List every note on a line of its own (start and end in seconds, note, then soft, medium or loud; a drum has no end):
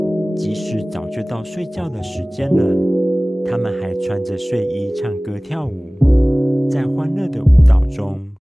0.00 2.47 G#3 medium
0.00 2.48 D#4 medium
0.00 2.48 F#4 medium
0.00 2.49 A#4 medium
0.00 1.72 C#5 medium
0.00 2.35 D#5 medium
1.76 1.99 G#5 soft
1.99 2.12 F#5 medium
2.15 2.38 D#5 medium
2.38 2.75 C#5 medium
2.51 5.59 F#3 medium
2.51 5.60 C#4 medium
2.51 5.61 E4 medium
2.55 5.62 G#4 medium
2.55 5.62 B4 medium
2.92 4.43 B4 medium
4.49 4.83 B4 medium
4.87 5.22 G#4 medium
6.01 8.18 C#3 medium
6.01 8.18 C#4 medium
6.01 8.18 D#4 medium
6.01 kick loud
6.06 8.18 F#4 medium
6.06 8.18 B4 medium
6.41 closed hi-hat medium
7.19 closed hi-hat medium
7.46 kick medium
7.58 kick medium
7.96 closed hi-hat medium